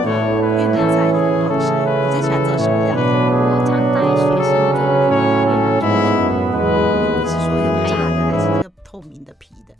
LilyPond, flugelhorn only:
\new Staff \with { instrumentName = "Flugelhorn" } { \time 4/4 \key a \major \tempo 4 = 83 e'2 cis'4 e'4 | d'4 d'4 cis'2 | b2~ b8 r8 cis'4 | }